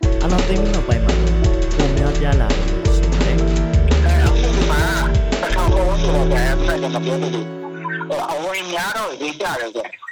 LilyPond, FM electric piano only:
\new Staff \with { instrumentName = "FM electric piano" } { \time 4/4 \key d \major \tempo 4 = 170 <e' fis' a' cis''>4. <e' fis' a' d''>2~ <e' fis' a' d''>8 | <e' fis' a' cis''>4. <e' fis' a' d''>2~ <e' fis' a' d''>8 | <e' a' bes' d''>4. <e' a' bes' e''>2~ <e' a' bes' e''>8 | <e' a' bes' d''>4. <e' a' bes' e''>2~ <e' a' bes' e''>8 |
<e' fis' a' cis''>1~ | <e' fis' a' cis''>1 | }